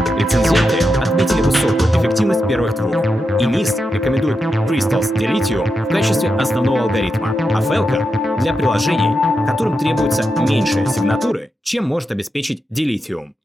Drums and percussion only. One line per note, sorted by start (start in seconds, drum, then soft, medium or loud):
0.06 cross-stick medium
0.06 closed hi-hat medium
0.06 cabasa soft
0.20 closed hi-hat soft
0.31 open hi-hat loud
0.31 cabasa medium
0.44 cross-stick soft
0.44 closed hi-hat medium
0.44 cabasa soft
0.56 clap loud
0.56 closed hi-hat medium
0.56 low conga medium
0.56 cabasa medium
0.69 cross-stick medium
0.69 open hi-hat medium
0.69 cabasa soft
0.80 open hi-hat loud
0.80 low conga medium
0.80 cabasa medium
0.94 cross-stick soft
0.94 closed hi-hat medium
0.94 cabasa soft
1.05 closed hi-hat medium
1.05 high tom medium
1.05 cabasa soft
1.19 clap soft
1.19 closed hi-hat soft
1.19 high tom medium
1.19 cabasa soft
1.30 cross-stick medium
1.30 open hi-hat loud
1.30 cabasa medium
1.44 closed hi-hat medium
1.44 mid tom medium
1.44 cabasa soft
1.54 cross-stick soft
1.54 clap loud
1.54 closed hi-hat medium
1.54 mid tom medium
1.54 cabasa medium
1.68 closed hi-hat soft
1.68 cabasa soft
1.79 cross-stick medium
1.79 mid tom loud
1.79 open hi-hat loud
1.79 cabasa medium
1.93 closed hi-hat medium
1.93 mid tom medium
1.93 cabasa soft
9.97 cabasa soft
10.22 cabasa medium
10.36 cabasa soft
10.47 cabasa medium
10.61 cabasa soft
10.72 cabasa loud
10.86 cabasa soft
10.97 cabasa medium
11.21 cabasa medium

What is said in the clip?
Рецензенты отметили высокую эффективность первых двух. И NIST рекомендует Crystals Dilithium в качестве основного алгоритма, а Falcon– для приложений, которым требуется меньшая сигнатуры, чем может обеспечить Dilithium.